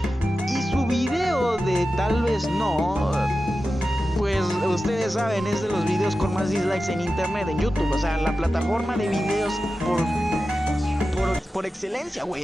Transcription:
Already playing: C2
0.03 C3 C4 C5, high bongo, high conga, high timbale, low timbale, claves, maracas
0.20 G2 E3 E4 G4 G5, high conga, high timbale, maracas
0.38 G5, high bongo, high conga, high timbale, maracas
0.55 E3 E4 G4, high bongo, high conga, high timbale, claves, maracas
0.72 F2, high bongo, low bongo, high conga, low timbale, maracas
0.89 C3 C4 C5, high bongo, high conga, high timbale, maracas
1.07 F5, high bongo, high conga, high timbale, claves, maracas
1.24 F3 F4 A4, high bongo, high conga, high timbale, maracas
1.40 high bongo, high conga, low timbale, maracas
1.58 C2 F3 F4 A4 A5, high conga, high timbale, maracas
1.75 high bongo, high conga, high timbale, claves, maracas
1.93 F3 F4 A4, high bongo, high conga, maracas
2.10 D2, high bongo, low bongo, high conga, high timbale, low timbale, maracas
2.27 D3 D4 D5 A#5, high bongo, high conga, high timbale, claves, maracas
2.43 D3 D4 D5 A#5, high bongo, high conga, maracas
2.61 high bongo, high conga, maracas
2.78 D3 D4 D5, high bongo, high conga, high timbale, claves, maracas
2.95 C#2 F3 F4 G#4 G#5, high conga, high timbale, maracas
3.12 G#5, high bongo, high conga, maracas
3.29 F3 F4 G#4, high bongo, high conga, claves, maracas
3.47 C2, high bongo, low bongo, high conga, maracas
3.64 C3 C4 C5, high bongo, high conga, low timbale, maracas
3.81 A#5, high bongo, high conga, high timbale, claves, maracas
3.98 D#3 D#4 G4, high bongo, high conga, high timbale, maracas
4.16 high bongo, high conga, low timbale, maracas
4.32 G2 D#3 D#4 G4 C6, high conga, high timbale, maracas
4.50 A5, high bongo, high conga, high timbale, claves, maracas
4.67 D#3 D#4 G4, high bongo, high conga, maracas
4.84 G#2, high bongo, low bongo, high conga, high timbale, low timbale, maracas
5.01 C3 C4 C5, high bongo, high conga, high timbale, claves, maracas
5.18 C3 C4 C5, high bongo, high conga, maracas
5.35 C6, high bongo, high conga, maracas
5.53 C3 C4 C5 A#5, high bongo, high conga, high timbale, low timbale, claves, maracas
5.70 G#2 D#3 D#4 F#4 G#5, high conga, high timbale, maracas
5.87 high bongo, high conga, high timbale, maracas
6.04 D#3 D#4 F#4, high bongo, high conga, high timbale, claves, maracas
6.21 G2, high bongo, low bongo, high conga, low timbale, maracas
6.38 D3 D4 D5, high bongo, high conga, high timbale, maracas
6.55 F5, high bongo, high conga, high timbale, claves, maracas
6.72 F3 F4 G4, high bongo, high conga, high timbale, maracas
6.90 high bongo, high conga, low timbale, maracas
7.06 D2 F3 F4 G4 A5, high conga, high timbale, maracas
7.24 high bongo, high conga, high timbale, claves, maracas
7.41 F3 F4 G4, high bongo, high conga, maracas
7.58 G1, high bongo, low bongo, high conga, high timbale, low timbale, maracas
7.76 D3 D4 D5 A#5, high bongo, high conga, high timbale, claves, maracas
7.93 D3 D4 D5, high bongo, high conga, maracas
8.10 G5, high bongo, high conga, maracas
8.27 D3 D4 D5, high bongo, high conga, high timbale, low timbale, claves, maracas
8.44 D#2 G3 G4 A#4, high conga, high timbale, maracas
8.56 E5
8.60 F5, high bongo, high conga, high timbale, maracas
8.78 G3 G4 A#4, high bongo, high conga, claves, maracas
8.83 low timbale
8.90 F5
8.95 G#1 D#5, high bongo, low bongo, high conga, low timbale, maracas
9.07 low timbale
9.12 D#3 D#4 D#5 G5, high bongo, high conga, maracas
9.17 low timbale
9.29 D#4 D#5 D#6, high bongo, high conga, high timbale, claves, maracas
9.46 G#3 G#4 G#5 A#5, high bongo, high conga, high timbale, maracas
9.63 high bongo, high conga, low timbale, maracas
9.80 D#2 D#3 D#4 D#5 C6, high conga, high timbale, maracas
9.98 G#5, high bongo, high conga, low conga, high timbale, claves, maracas
10.15 G#3 G#4 G#5, high bongo, high conga, low conga, maracas
10.32 D2 D#4 D#5 D#6, high bongo, low bongo, high conga, high timbale, low timbale, maracas
10.48 F#5, high bongo, high conga, high timbale, claves, maracas
10.66 D3 D4 D5, high bongo, high conga, maracas
10.82 G#5, high bongo, high conga, maracas
11.00 F#3 F#4 F#5, high bongo, high conga, high timbale, low timbale, claves, maracas
11.17 A#1 F5, high conga, high timbale, maracas
11.34 D4 D5, high bongo, high timbale, maracas

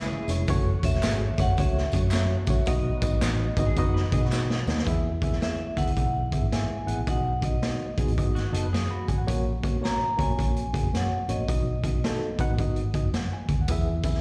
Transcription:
Already playing: C#3 E3 G#3 C#4 E4 G#4 B4 E5
0.28 F1 G#3 C#4 E4 C#5, closed hi-hat, tambourine
0.48 F#1 F#3 A3 C#4 F#4 C#5, kick, closed hi-hat, tambourine
0.83 E1 A3 C#4 F#4 C#5 E5, kick, closed hi-hat, tambourine
0.94 snare
1.03 G#1 A3 C#4 F#4 G#4, snare, clap, closed hi-hat, tambourine
1.38 F#1 A3 C#4 F#4 C#5 F#5, kick, closed hi-hat, tambourine
1.57 C#2 A3 C#4 F#4 C#5 E5, kick, closed hi-hat, tambourine
1.78 snare
1.92 F#2 A3 C#4 F#4 C#5, kick, closed hi-hat, tambourine
2.11 A3 C#4 F#4 C#5, snare, clap, closed hi-hat, tambourine
2.47 A#1 A3 C#4 F#4 C#5, kick, closed hi-hat, tambourine
2.65 B1 F#3 B3 D#4 F#4 D#5, kick, closed hi-hat, tambourine
3.01 G#1 B3 D#4 F#4 D#5, kick, closed hi-hat, tambourine
3.21 A1 B3 D#4 F#4 D#5, snare, clap, closed hi-hat, tambourine
3.57 G#1 B3 D#4 F#4 D#5, kick, closed hi-hat, tambourine
3.67 G#4
3.76 F#1 B3 D#4 F#4 D#5, kick, closed hi-hat
3.94 B4, snare
4.12 B2 B3 D#4 F#4 G#4 D#5, kick, closed hi-hat, tambourine
4.21 F#4
4.32 B3 D#4 F#4 D#5, snare, clap, tambourine
4.50 snare
4.66 D#2 B3 D#4 F#4 D#5, snare, tambourine
4.78 snare
4.86 E2 B3 E4 G#4 E5, kick, closed hi-hat
5.22 B3 E4 G#4 E5, kick, closed hi-hat
5.32 snare
5.42 B3 E4 G#4 E5, snare, closed hi-hat
5.76 D#2 B3 E4 G#4 E5 F#5, kick, closed hi-hat
5.86 C#2, closed hi-hat
5.97 B1 B3 E4 G#4 E5, kick, closed hi-hat
6.32 B3 E4 G#4 E5, kick, closed hi-hat
6.42 G#1
6.52 G#2 B3 E4 G#4 E5 G#5, snare, closed hi-hat
6.86 A1 B3 E4 G#4 F#5, closed hi-hat
6.97 A#1
7.07 B1 B3 D#4 F#4 D#5 F#5, kick, closed hi-hat
7.41 B3 D#4 F#4 D#5, kick, closed hi-hat
7.63 B3 D#4 F#4 D#5, snare, closed hi-hat
7.98 B1 B3 D#4 F#4 G#4, kick, closed hi-hat
8.07 A1, closed hi-hat
8.18 G#1 B3 D#4 F#4 D#5, kick, closed hi-hat
8.35 F#4, snare, closed hi-hat
8.52 F#1 B3 D#4 F#4 A4 D#5, closed hi-hat
8.62 B4
8.72 F#2 G#4, snare, closed hi-hat
8.90 F#4 B5
9.08 G#1 G#5, kick, closed hi-hat
9.18 A1 F#5
9.27 A#1 A#3 C#4 F#4 C#5, kick, closed hi-hat
9.63 A#3 C#4 F#4 C#5, kick, closed hi-hat
9.81 A#3 C#4 F#4 C#5 A#5, snare, closed hi-hat
10.17 C#2 A#3 C#4 F#4 C#5 G#5, kick, closed hi-hat
10.29 B1
10.37 A#1 A#3 C#4 F#4 C#5, kick, closed hi-hat
10.56 closed hi-hat
10.73 A#3 C#4 F#4 G#4, kick, closed hi-hat
10.83 F#1
10.93 F#2 A#3 C#4 F#4 C#5 F#5, snare, closed hi-hat
11.28 A1 A#3 C#4 F#4 C#5 D#5, closed hi-hat
11.38 A#1
11.48 B1 B3 D#4 F#4 D#5, kick, closed hi-hat
11.84 B3 D#4 F#4 D#5, kick, closed hi-hat
12.04 B3 D#4 F#4 A4, snare, closed hi-hat
12.39 B1 B3 D#4 F#4 F#5, kick, closed hi-hat
12.48 A1
12.58 G#1 B3 D#4 F#4 D#5, kick, closed hi-hat
12.76 closed hi-hat
12.94 B3 D#4 F#4 D#5, kick, closed hi-hat
13.04 F#1
13.13 F#2 F#5, snare, closed hi-hat
13.33 G#5
13.49 D2, kick, closed hi-hat
13.58 D#2 F#5
13.68 E2 B3 E4 G#4 E5, kick, closed hi-hat, tambourine
14.03 B3 E4 G#4 E5, kick, closed hi-hat, tambourine
14.14 snare

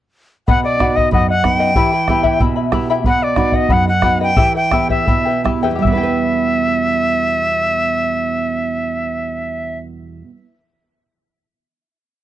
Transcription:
0.48 B2 B4 D#5 F#5, bombo low
0.63 D5 D#5 F#5
0.79 B3 D#4 F#4 B4 D#5 F#5, bombo rim, bombo low
0.95 B4 D#5 F#5, bombo low
1.11 F#2 B4 D#5 F#5, bombo low
1.28 D#5 F#5
1.43 F#3 B3 D#4 B4 D#5 F#5 G5, bombo rim, bombo low
1.59 B4 D#5 F#5
1.75 E3 E4 G4 E5 G5 B5, bombo low
1.92 E4 E5 B5
2.08 B3 E4 G4 E5 G5 B5, bombo rim, bombo low
2.23 E4 G4 E5 G5 B5, bombo low
2.39 B2 E4 E5 G5 B5, bombo low
2.56 E4 E5 B5
2.72 B3 E4 G4 E5 G5 B5, bombo rim, bombo low
2.90 E4 G4 E5 G5 B5
3.04 B2 B4 D#5 F#5, bombo low
3.22 D5 D#5 F#5
3.36 B3 D#4 F#4 B4 D#5 F#5, bombo rim, bombo low
3.52 B4 D#5 F#5, bombo low
3.69 F#2 B4 D#5 F#5, bombo low
3.85 D#5 F#5
4.02 B3 D#4 F#4 B4 D#5 F#5, bombo rim, bombo low
4.20 B4 D#5 F#5 G5
4.36 E3 E4 G4 B4 E5 G5, bombo low
4.54 E4 B4 G5
4.71 B3 E4 G4 B4 E5 G5, bombo rim, bombo low
4.89 E4 G4 B4 E5 G5, bombo low
5.06 B2 E4 B4 E5 G5, bombo low
5.25 E4 B4 G5
5.44 B3 E4 G4 B4 E5 G5, bombo rim, bombo low
5.63 E2 E4 G4 B4 E5 G5
5.71 B2
5.75 G3 G4
5.82 E5, bombo low
5.87 B3 E4
5.92 E4 B4
5.98 G5
6.03 B4

